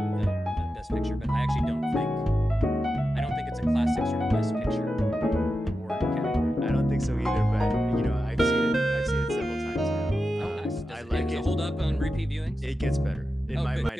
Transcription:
Already playing: upright bass G#2, upright piano E3 D#4 G#4 A4 F#5
0.13 upright piano B4
0.23 upright bass F#2, upright piano D#5
0.46 upright piano G#5
0.57 upright bass E2
0.78 muted upright bass stroke
0.90 upright bass B1, upright piano E3 A3 D#4 G#4
1.24 upright bass C#2
1.29 upright piano B5
1.49 upright piano G#5
1.58 upright bass D#2
1.63 upright piano E5
1.83 upright piano F#5
1.92 upright bass B1, upright piano D#3 G#3 C#4 F#4 G#5
2.26 upright bass G#1
2.50 upright piano E5
2.61 upright bass D#2, upright piano D#3 G#3 C#4 F#4 D#5
2.84 upright piano F#5
2.95 upright bass C#2, upright piano E5
3.18 upright piano F5
3.29 upright bass B1, upright piano F#5
3.52 upright piano B4
3.62 upright bass D#2
3.67 upright piano D#5
3.86 upright piano F#5
3.96 upright bass F#2, upright piano C#3 F#3 B3 E4 G5
4.01 upright piano G#5
4.20 upright piano F#5
4.30 upright bass A2, upright piano E3 A3 D#4 G#4 E5
4.55 upright piano D#5
4.64 upright bass B2, upright piano E3 A3 D#4 G#4 C#5
4.87 upright piano B4
4.98 upright bass G#2, upright piano C#5
5.09 upright bass E2, upright piano D#5
5.21 upright bass D#2, upright piano E3 A3 D#4 G#4 C#5
5.32 upright bass D#2, upright piano B4
5.54 muted upright bass stroke
5.67 upright bass F#2
5.89 upright piano G#4 D#5 E5 G#5
6.00 upright bass E2, upright piano C#3 F#3 B3 E4
6.24 upright piano F#4 B4 D#5 F#5
6.34 upright bass D#2, upright piano D#4 G#4 B4 D#5
6.56 upright piano C#3 E3 F#3 B3, muted upright bass stroke
6.68 upright bass C#2
7.02 upright bass B1
7.25 upright piano C5 F#5 G#5 C6
7.36 upright bass G#1
7.60 upright piano A#4 D#5 F#5 A#5
7.70 upright bass A#1, upright piano F#4 C5 D#5 F#5
7.92 upright piano C3 F3 A#3 D#4
8.04 upright bass C2
8.38 upright bass D#2, upright piano C3 F3 A#3 D#4, alto saxophone A#4
8.72 upright bass C#2, alto saxophone C5
9.06 upright bass C#2, alto saxophone A#4
9.28 upright piano F3 A#3 D#4 F#4, alto saxophone G#4, muted upright bass stroke
9.41 upright bass D#2, alto saxophone F4
9.75 upright bass F2, upright piano D#3 G#3 C#4 F4, alto saxophone D#4
10.09 upright bass G#2, alto saxophone G#4
10.43 upright bass F#2
10.65 upright piano D#3 G#3 C#4 F4
10.77 upright bass F2
11.11 upright bass D#2, upright piano A#3 D#4 F4 F#4
11.45 upright bass F2, upright piano D#3 G#3 C#4 F4
11.79 upright bass C#2
11.91 upright bass C2
12.01 upright bass G#1, upright piano D#3 G#3 C#4 G#4
12.13 upright bass G#1
12.46 upright bass C2
12.80 upright bass C#2, upright piano D#3 G#3 C#4 F4
13.15 upright bass C2
13.49 upright bass C#2
13.84 upright bass D#2, alto saxophone A#4

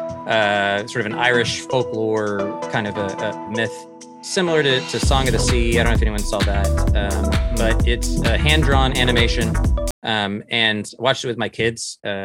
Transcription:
Already playing: synth stab E3 B3 E4 B4, ambient pad B3 E4 B4 E5 B5, downlifter
0.09 shaker
0.32 shaker
0.42 shaker
0.55 shaker
0.78 shaker
0.88 shaker
1.01 shaker
1.10 synth stab E3 B3 E4 B4
1.24 shaker
1.34 synth stab E3 B3 E4 B4, ambient pad A4, shaker
1.47 shaker
1.70 synth pluck B4, shaker
1.80 synth pluck B4, shaker
1.94 shaker
2.08 ambient pad A5
2.17 shaker
2.27 shaker
2.39 synth stab E3 B3 E4 D5, synth pluck D5, shaker
2.62 synth stab E3 B3 E4 B4, shaker
2.73 shaker
2.86 shaker
2.95 synth stab E3 B3 E4 D5
3.09 shaker
3.18 synth stab E3 B3 E4 B4, shaker
3.32 shaker
3.54 synth pluck B4, shaker
3.65 shaker
3.78 shaker
4.01 shaker
4.10 reverse cymbal
4.47 synth stab E3 B3 E4 B4
4.70 synth stab E3 B3 E4 B4
5.03 wobble bass E1, ambient pad B3 E4 B4, kick, crash, sub drop, shaker
5.26 wobble bass F1, open hi-hat, shaker
5.39 ambient pad E4, synth pluck B4, shaker
5.43 ambient pad B5
5.49 fm bass E1, synth pluck B4, kick, clap, shaker
5.72 wobble bass E2, open hi-hat, shaker
5.85 fm bass G1, shaker
5.95 kick, shaker
6.08 ambient pad E5
6.18 open hi-hat, shaker
6.32 shaker
6.41 kick, clap, shaker
6.54 fm bass D2
6.64 synth pluck D5, open hi-hat, shaker
6.77 fm bass F1, shaker
6.87 kick, shaker
7.00 wobble bass D2
7.11 open hi-hat, shaker
7.23 synth pluck E5, shaker
7.34 fm bass E1, synth pluck E5, kick, clap, shaker
7.57 open hi-hat, shaker
7.70 fm bass G1, shaker
7.80 kick, shaker
8.03 open hi-hat, shaker
8.16 wobble bass E1, shaker
8.26 kick, clap, shaker
8.39 fm bass D2
8.49 open hi-hat, shaker
8.62 fm bass G1, shaker
8.72 wobble bass E1, ambient pad D5, kick, shaker
8.95 wobble bass F1, open hi-hat, shaker
9.08 synth pluck B4, shaker
9.18 fm bass E1, synth pluck B4, kick, clap, shaker
9.41 wobble bass E2, open hi-hat, shaker
9.54 fm bass G1, shaker
9.64 kick, shaker
9.77 synth pluck D5
9.87 open hi-hat

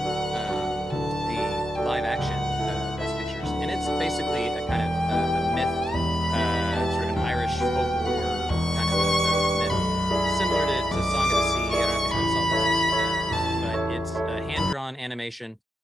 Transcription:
Already playing: grand piano D1 D2, violin F#5
0.04 grand piano D4 F#4 A4
0.49 grand piano D4 F#4 A4
0.90 grand piano D1 D2, violin A5
1.36 grand piano D4 F#4 A4
1.75 grand piano D4 F#4 A4, violin G5
2.16 grand piano C#1 C#2, violin F#5
2.59 grand piano E4 A4
2.99 grand piano E4 A4, violin E5
3.42 grand piano D1 D2, violin F#5
3.85 grand piano D4 F#4 A4
4.26 grand piano D4 F#4 A4
4.68 grand piano E1 E2, violin G5
5.11 grand piano B3 E4 G4
5.53 grand piano B3 E4 G4
5.92 grand piano E1 E2, violin B5
6.35 grand piano B3 E4 G4
6.73 grand piano B3 E4 G4, violin A5
7.15 grand piano D#1 D#2, violin G5
7.60 grand piano B3 F#4 B4
8.05 grand piano B3 F#4 B4, violin F#5
8.50 grand piano E1 E2, violin C#6
8.91 grand piano D4 G4 B4
9.31 grand piano D4 G4 B4
9.70 grand piano B0 B1, violin B5
10.10 grand piano E4 G#4 D5
10.50 grand piano E4 G#4 D5
10.91 grand piano B0 B1, violin D6
11.32 grand piano E4 G#4 D5
11.72 grand piano E4 G#4 D5, violin C#6
12.12 grand piano A0 A1, violin B5
12.51 grand piano E4 A4 C#5
12.91 grand piano E4 A4 C#5
13.31 grand piano A0 A1, violin A5
13.73 grand piano E4 A4 C#5
14.15 grand piano E4 A4 C#5
14.56 grand piano F#1 F#2, violin B5

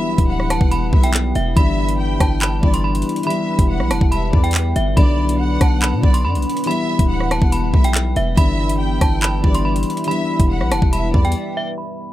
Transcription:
Already playing: grand piano E3 G3 B3 E4, ambient pad G3 B3 E4 B4, violin section E5, synth bell B5
0.18 808-style bass D1, kick, closed hi-hat
0.29 violin section F#5
0.40 cross-stick
0.50 synth bell A5, cross-stick, closed hi-hat
0.61 808-style bass E1, kick
0.71 synth bell B5, closed hi-hat
0.82 808-style bass D1
0.93 808-style bass B1, violin section E5, kick
1.03 synth bell G5, closed hi-hat
1.14 clap
1.35 808-style bass E1, synth bell E5, closed hi-hat
1.55 808-style bass G1, grand piano E3 G3 B3 D4, ambient pad G3 D4 E4 B4, violin section E5, synth bell B5, kick, closed hi-hat
1.89 closed hi-hat
1.99 violin section G5
2.20 808-style bass G1, synth bell A5, kick, cross-stick, closed hi-hat
2.41 synth bell B5, clap, closed hi-hat
2.62 808-style bass G1, grand piano E3 G3 B3 D4, violin section D5, kick
2.74 synth bell C6, closed hi-hat
2.84 synth bell B5
2.95 closed hi-hat
3.02 closed hi-hat
3.09 closed hi-hat
3.16 closed hi-hat
3.23 grand piano E3 G3, ambient pad B3 E4, violin section E5, synth bell B5, closed hi-hat
3.27 grand piano B3 E4, closed hi-hat
3.59 808-style bass E1, kick, closed hi-hat
3.69 violin section F#5
3.80 808-style bass B1, cross-stick
3.91 808-style bass E1, synth bell A5, cross-stick, closed hi-hat
4.01 808-style bass E1, kick
4.12 violin section E5, synth bell B5, closed hi-hat
4.33 808-style bass E2, violin section D5, kick
4.44 synth bell G5, closed hi-hat
4.51 clap, closed hi-hat
4.58 closed hi-hat
4.76 808-style bass G1, synth bell E5, closed hi-hat
4.95 808-style bass B1, grand piano D3 F#3 B3 D4, ambient pad F#3 D4, violin section D5, synth bell B5, kick, closed hi-hat
5.29 closed hi-hat
5.40 violin section F#5
5.61 808-style bass B1, synth bell A5, kick, cross-stick, closed hi-hat
5.82 synth bell B5, clap, closed hi-hat
5.93 808-style bass B2
6.03 808-style bass B1, violin section D5, kick
6.14 synth bell C6, closed hi-hat
6.25 808-style bass F#2, synth bell B5
6.35 808-style bass B1, closed hi-hat
6.42 closed hi-hat
6.50 closed hi-hat
6.57 closed hi-hat
6.64 grand piano E3 G3 B3, ambient pad G3 E4, violin section E5, synth bell B5, closed hi-hat
6.69 grand piano E4, closed hi-hat
6.99 808-style bass D1, kick, closed hi-hat
7.10 violin section F#5
7.20 cross-stick
7.31 synth bell A5, cross-stick, closed hi-hat
7.42 808-style bass E1, kick
7.52 synth bell B5, closed hi-hat
7.63 808-style bass D1
7.74 808-style bass B1, violin section E5, kick
7.84 synth bell G5, closed hi-hat
7.95 clap
8.16 808-style bass E1, synth bell E5, closed hi-hat
8.36 808-style bass G1, grand piano E3 G3 B3 D4, ambient pad G3 D4 B4, violin section E5, synth bell B5, kick, closed hi-hat
8.69 closed hi-hat
8.80 violin section G5
9.01 808-style bass G1, synth bell A5, kick, cross-stick, closed hi-hat
9.22 synth bell B5, clap, closed hi-hat
9.43 808-style bass G1, grand piano E3 G3 B3 D4, violin section D5, kick
9.54 synth bell C6, closed hi-hat
9.65 synth bell B5
9.76 closed hi-hat
9.83 closed hi-hat
9.90 closed hi-hat
9.97 closed hi-hat
10.04 grand piano E3 G3, ambient pad B3 B4, violin section E5, synth bell B5, closed hi-hat
10.08 grand piano B3 E4, closed hi-hat
10.40 808-style bass E1, kick, closed hi-hat
10.50 violin section F#5
10.61 808-style bass B1, cross-stick
10.72 808-style bass E1, synth bell A5, cross-stick, closed hi-hat
10.82 808-style bass E1, kick
10.93 violin section E5, synth bell B5, closed hi-hat
11.14 808-style bass E2, violin section D5, kick
11.25 synth bell G5, closed hi-hat
11.32 closed hi-hat
11.57 synth bell E5
11.78 ambient pad F#3 B3 D4 B4, synth bell B5

